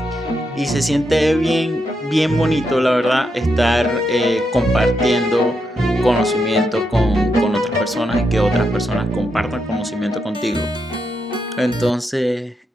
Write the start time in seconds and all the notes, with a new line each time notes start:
Already playing: A#1 A#2 F#4 A#4
0.27 D#3 A#3 D#4 F#4
0.49 C#3
0.67 A#1 B2 F3 A#3 D4 F4
0.88 A#2 D4
1.08 D#2 D#4
1.28 F4
1.47 A#3 F#4 D#5 F#5
1.86 A#3 G#4 D#5 F#5
2.26 A#1 A#4
2.46 G#4
2.65 B3 F4 D5 G#5
2.85 D#4
3.04 B3 D4 D5 G#5
3.24 F4
3.43 D#2 F#4
3.62 G#4
3.82 A#3 A#4 D#5 F#5
4.22 A#3 B4 D#5 F#5
4.60 B1 C#5
4.80 B4
4.99 B3 G#4 D#5 F#5
5.39 B3 F#4 D#5 F#5
5.77 B1 F4
5.98 F#4
6.17 A3 G#4 D#5 F#5
6.55 A3 A4 D#5 F#5
6.76 F#4
6.95 A#1 F4
7.15 F#4
7.34 A#3 G#4 D5 A#5
7.54 B4
7.74 A#3 A#4 D5 A#5
7.94 D#4
8.12 A#1 A#3 F4 D5 G#5
8.32 F#4
8.51 B1 A#3 G#4 D#5 F#5
8.72 F#4
8.91 A#1 A#3 F4 D5 G#5
9.11 D4
9.32 D#2 D#4
9.72 A#3 D#5 F#5
10.12 A#3 D#5 F#5
10.35 D4
10.54 D#2 D#4, triangle
10.75 F4
10.92 A#3 F#4 F#5
11.32 A#3 F#4 G#4 F#5
11.72 A#1 A#2 D4 A#4